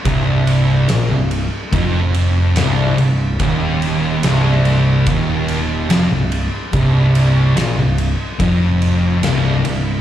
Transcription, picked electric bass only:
\new Staff \with { instrumentName = "Picked electric bass" } { \clef bass \time 4/4 \key c \minor \tempo 4 = 72 c,,4 bes,,16 c,,8 r16 f,,4 c,,8 c,,8 | ees,,4 c,,4 ees,,4 f,,16 c,,8 r16 | c,,4 bes,,16 c,,8 r16 f,,4 c,,8 c,,8 | }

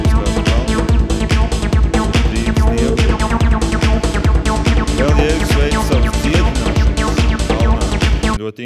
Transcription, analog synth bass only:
\new Staff \with { instrumentName = "Analog synth bass" } { \clef bass \time 4/4 \tempo 4 = 143 r16 a,,16 a,,16 a,,16 r16 a,,16 a,,16 a,,16 r16 a,,16 a,,16 a,,16 r16 a,,16 a,,16 a,,16 | r16 a,,16 a,,16 a,,16 r16 a,,16 a,,16 a,,16 r16 a,,16 a,,16 a,,16 r16 a,,16 a,,16 a,,16 | r16 a,,16 a,,16 a,,16 r16 a,,16 a,,16 a,,16 r16 a,,16 a,,16 a,,16 r16 a,,16 a,,16 a,,16 | r16 a,,16 a,,16 a,,16 r16 a,,16 a,,16 a,,16 r16 a,,16 a,,16 a,,16 r16 a,,16 a,,16 a,,16 |
r16 a,,16 a,,16 a,,16 r16 a,,16 a,,16 a,,16 r16 a,,16 a,,16 a,,16 r16 a,,16 a,,16 a,,16 | }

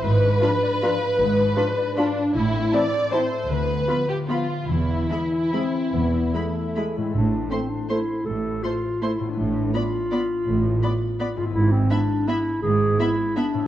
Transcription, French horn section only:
\new Staff \with { instrumentName = "French horn section" } { \time 3/4 \key a \minor \tempo 4 = 160 r4 <eis d'>4 <eis d'>4 | r4 <eis d'>4 <eis d'>4 | r4 <e c'>4 <e c'>4 | r4 <f b>4 <f b>4 |
r4 e4 c'4 | b4 a4. gis8 | r2. | r2. |
r2. | r2. | r2. | r2. | }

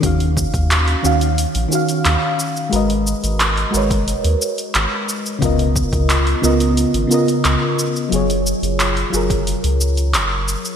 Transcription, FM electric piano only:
\new Staff \with { instrumentName = "FM electric piano" } { \time 4/4 \key ees \minor \tempo 4 = 89 <ees des' ges' f''>4. <ees des' ges' f''>4 <ees des' ges' f''>4. | <aes ges' bes' ces'' ees''>4. <aes ges' bes' ces'' des''>2~ <aes ges' bes' ces'' des''>8 | <des ces' f' bes' ees''>4. <des ces' f' bes' ees''>4 <des ces' f' bes' ees''>4. | <ges f' aes' des''>4. <ges f' aes' bes'>2~ <ges f' aes' bes'>8 | }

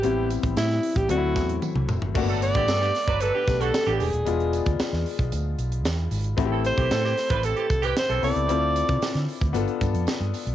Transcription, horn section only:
\new Staff \with { instrumentName = "Horn section" } { \time 4/4 \key g \major \tempo 4 = 114 r1 | r16 <fis d' a'>16 r16 <d b g'>16 <fis d' a'>16 <d b g'>16 r16 <fis d' b'>16 <fis d' a'>16 <d b g'>16 r16 <d b fis'>16 r16 <d b g'>8 r16 | r1 | r16 <e c' a'>16 r16 <e c' g'>16 <e c' a'>16 <e c' g'>16 r16 <g e' b'>16 <e c' a'>16 <e c' g'>16 r16 <e c' g'>16 r16 <e c' a'>8 r16 |
r1 | }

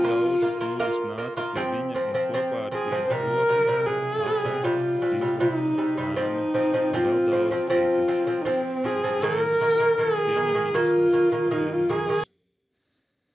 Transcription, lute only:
\new Staff \with { instrumentName = "Lute" } { \clef bass \time 4/4 \key f \minor \tempo 4 = 78 <bes f'>8 <bes f'>16 <bes f'>16 <bes f'>8 <bes f'>16 <bes f'>16 <f c'>8 <f c'>16 <f c'>16 <f c'>8 <f c'>16 <f c'>16 | <c g>8 <c g>16 <c g>16 c8 <c g>16 <c g>16 <c g>8 <c g>16 <c g>16 <c g>8 <c g>16 <c g>16 | <f c'>8 <f c'>16 <f c'>16 <f c'>8 <f c'>16 <f c'>16 <f c'>8 <f c'>16 <f c'>16 <f c'>8 <f c'>16 <f c'>16 | <ees bes>8 <ees bes>16 <ees bes>16 <ees bes>8 <ees bes>16 <ees bes>16 <ees bes>8 <ees bes>16 <ees bes>16 <ees bes>8 <ees bes>16 <ees bes>16 | }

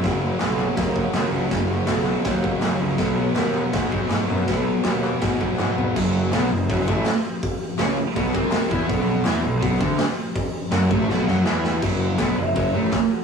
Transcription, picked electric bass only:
\new Staff \with { instrumentName = "Picked electric bass" } { \clef bass \time 4/4 \key b \lydian \tempo 4 = 163 fis,,4 b,,4 dis,4 dis,8 cis,8 | fis,,4 b,,4 dis,4 dis,8 cis,8 | b,,4 dis,4 gis,4 gis,8 fis,8 | b,,4 dis,4 gis,4 gis,8 gis,,8 |
fis,,4 b,,8 fis,,8 fis,,8 a,,8 r4 | r4 cis,8 r8 b,,8 bis,,4 e,8 | b,,4 e,8 b,,8 b,,8 d,8 r4 | r4 fis,8 a,,8 b,,8 fis,8 e,4 |
fis,,4 b,,8 fis,,8 fis,,8 a,,8 r4 | }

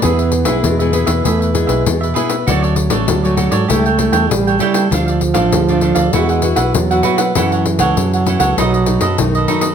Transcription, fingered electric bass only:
\new Staff \with { instrumentName = "Fingered electric bass" } { \clef bass \time 4/4 \key e \mixolydian \tempo 4 = 98 e,8. b,,16 e,8. e,16 e,8. b,,16 e,8 r8 | d,8. a,,16 d,8. gis,16 cis,8. e,16 a,,8 r8 | d,8. a,,16 d,8. d,16 e,8. b,,16 e,8 r8 | fis,8. cis,16 fis,8. cis,16 b,,8. fis,16 b,,8 r8 | }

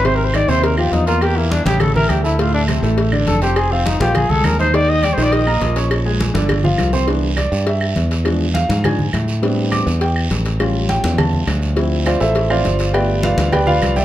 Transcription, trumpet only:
\new Staff \with { instrumentName = "Trumpet" } { \time 4/4 \key d \minor \tempo 4 = 205 \tuplet 3/2 { c''8 bes'8 c''8 } d''8 c''8 bes'8 g'8 ees'8 f'8 | g'8 bes8 d'8 g'8 a'8 bes'8 g'8 e'8 | f'8 d'8 r2 a'8 g'8 | aes'8 c'8 ees'8 g'8 aes'8 a'8 bes'8 c''8 |
d''8 ees''8 \tuplet 3/2 { d''8 c''8 d''8 } ees''2 | r1 | \key c \major r1 | r1 |
r1 | r1 | r1 | r1 | }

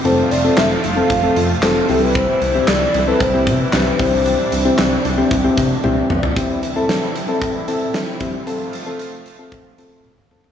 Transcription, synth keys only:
\new Staff \with { instrumentName = "Synth keys" } { \time 4/4 \key c \major \tempo 4 = 114 <c' f' a'>8 r16 <c' f' a'>8 r8 <c' f' a'>16 r16 <c' f' a'>8 r16 <c' f' a'>8 <c' e' g'>8~ | <c' e' g'>8 r16 <c' e' g'>8 r8 <c' e' a'>16 r16 <c' e' g'>8 r16 <c' e' g'>8 <c' e' g'>8~ | <c' e' g'>8 r16 <c' e' g'>8 r8 <c' e' g'>16 r16 <c' e' g'>8 r16 <c' e' g'>8 r8 | <c' e' g'>8 r16 <c' e' a'>8 r8 <c' e' a'>8 r16 <c' e' a'>8 r8 <c' e' g'>16 r16 |
<c' f' a'>8 r16 <c' f' a'>8 r8 <c' f' a'>8 r16 <c' f' a'>8 r8 <c' f' a'>16 r16 | }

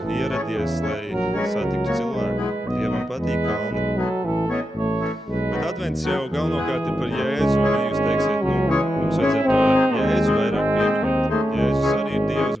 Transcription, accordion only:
\new Staff \with { instrumentName = "Accordion" } { \clef bass \time 2/4 \key e \major \tempo 4 = 115 r8 <e a cis'>8 r8 <e a cis'>8 | r8 <fis ais cis'>8 r8 <fis ais cis'>8 | r8 <e gis b>8 r8 <dis fis b>8 | r8 <e gis b>8 r8 <e gis b>8 |
r8 <e a cis'>8 r8 <e a cis'>8 | r8 <dis fis b>8 r8 <dis fis b>8 | r8 <e gis b>8 r8 <dis gis bis>8 | \key cis \minor r8 <e gis cis'>8 r8 <e gis cis'>8 |
r8 <e gis cis'>8 r8 <e gis cis'>8 | r8 <dis gis bis>8 r8 <dis gis bis>8 | r8 <dis gis bis>8 r8 <dis gis bis>8 | r8 <e gis cis'>8 r8 <e gis cis'>8 | }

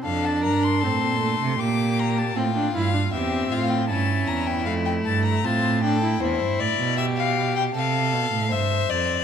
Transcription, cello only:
\new Staff \with { instrumentName = "Cello" } { \clef bass \time 4/4 \key f \major \tempo 4 = 78 f,8 g,8 a,16 bes,8 c16 bes,4 a,8 g,8 | e,8 a,8 g,8 e,8 f,8 g,8 a,4 | e,16 g,16 a,16 b,4~ b,16 c8 b,16 a,16 g,8 f,8 | }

